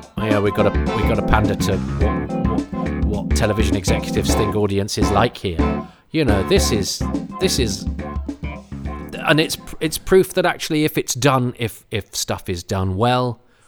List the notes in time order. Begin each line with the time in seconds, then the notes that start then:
0.02 muted clean electric guitar stroke, closed hi-hat
0.17 A3 E4 F#4 C5, muted slap bass stroke, high conga
0.28 A3 F#4 D5, muted clean electric guitar stroke, snare, closed hi-hat
0.46 E4 F#4 C5, closed hi-hat, muted conga, high conga
0.57 E3 F#3 A3 C4 F#4 C5, muted clean electric guitar stroke, muted slap bass stroke, closed hi-hat
0.74 D2, muted clean electric guitar stroke, kick
0.86 E3 F#3 A3 C4 E4 F#4 A4 C5, closed hi-hat, high conga
1.02 D3 E3 F#3 A3 C4, kick, snare, muted conga
1.15 E3 F#3 A3 C4, muted clean electric guitar stroke, closed hi-hat, high conga
1.32 A2 E4 F#4 C5, kick, snare
1.44 muted clean electric guitar stroke, snare, closed hi-hat
1.59 F#2 E4 F#4 C5, high conga, low conga
1.72 C2, muted clean electric guitar stroke, open hi-hat
1.88 C#2, muted clean electric guitar stroke, snare
2.00 D2 E3 F#3 A3 C4 E4 F#4 C5, kick, closed hi-hat, muted conga, low conga
2.16 muted clean electric guitar stroke, muted conga
2.29 E3 F#3 A3 C4, muted clean electric guitar stroke, closed hi-hat
2.45 C2 E4 F#4 C5, kick, high conga
2.57 muted clean electric guitar stroke, snare, closed hi-hat
2.72 E3 F#3 A3 C4 E4 F#4 C5, muted slap bass stroke, muted conga, high conga
2.86 D2, muted clean electric guitar stroke, closed hi-hat
3.02 muted clean electric guitar stroke, kick
3.13 muted clean electric guitar stroke, muted slap bass stroke, closed hi-hat, muted conga, high conga
3.30 D2, muted clean electric guitar stroke, kick, snare
3.42 E4 F#4 C5, closed hi-hat, high conga
3.60 D2, muted clean electric guitar stroke, kick
3.71 muted clean electric guitar stroke, snare, closed hi-hat
3.87 D3 E3 F#3 A3 C4 E4 F#4 C5, kick, snare, high conga, low conga
3.99 muted clean electric guitar stroke, open hi-hat
4.16 C#2, muted clean electric guitar stroke, snare
4.28 D2 E3 F#3 A3 C4 E4 F#4 A4 C5, kick, snare, crash
5.01 D2 E3 F#3 A3 C4 E4 F#4 A4 C5, kick, snare
5.58 D2 E3 F#3 A3 C4 E4 F#4 A4 C5, kick, snare
6.27 D2 F#3 E4 F#4 A4 C5, kick, snare, crash
6.56 D2 E3 F#3 A3 C4 E4 F#4 C5, kick, closed hi-hat, muted conga, low conga
6.73 muted clean electric guitar stroke, closed hi-hat, muted conga
6.86 muted clean electric guitar stroke, closed hi-hat
7.00 C2 E3 F#3 A3 C4 C5, kick, high conga
7.05 E4 F#4
7.13 muted clean electric guitar stroke, snare, closed hi-hat, muted conga
7.29 E4 F#4 C5, muted slap bass stroke, closed hi-hat, high conga
7.42 D2 E3 F#3 A3 C4, muted clean electric guitar stroke, closed hi-hat
7.58 muted clean electric guitar stroke, kick
7.70 muted clean electric guitar stroke, closed hi-hat, muted conga, high conga
7.87 muted slap bass stroke, muted clean electric guitar stroke, kick, snare
7.98 D2 E4 F#4 C5, closed hi-hat, high conga
8.16 muted clean electric guitar stroke, kick
8.26 muted clean electric guitar stroke, snare, closed hi-hat, muted conga
8.43 D3 E4 F#4 C5, kick, snare, muted conga, high conga, low conga
8.55 muted clean electric guitar stroke, open hi-hat, high conga
8.72 C#2, muted clean electric guitar stroke, snare
8.84 D2 E4 F#4, kick, closed hi-hat, muted conga, low conga
8.88 C5
9.00 E3 F#3 A3 C4, muted clean electric guitar stroke, closed hi-hat, muted conga
9.13 E3 F#3 A3 C4, closed hi-hat
9.17 muted clean electric guitar stroke
9.29 F#4 C5, muted slap bass stroke, high conga
9.34 E4
9.41 E3 F#3 A3 C4, muted clean electric guitar stroke, snare, closed hi-hat, muted conga
9.58 E4 F#4 C5, muted conga, high conga
9.71 muted slap bass stroke, muted clean electric guitar stroke, closed hi-hat
9.87 D2 E3 F#3 A3 C4, muted clean electric guitar stroke, kick
9.99 muted slap bass stroke, muted clean electric guitar stroke, closed hi-hat, high conga
10.14 D3, muted clean electric guitar stroke, kick, snare, muted conga
10.27 E3 F#3 A3 C4 E4 F#4 C5, closed hi-hat, high conga
10.44 F#2, muted clean electric guitar stroke, kick, snare
10.55 C5, muted clean electric guitar stroke, snare
10.72 D2 E4 F#4 C5, high conga, low conga
10.85 C2 A4, muted clean electric guitar stroke, snare, high conga
11.01 C#2, muted clean electric guitar stroke, snare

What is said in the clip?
oh, yeah, we got to we got to pander to what what what television executives think audiences like here. You know, this is this is and it's it's proof that actually if it's done if if stuff is done well,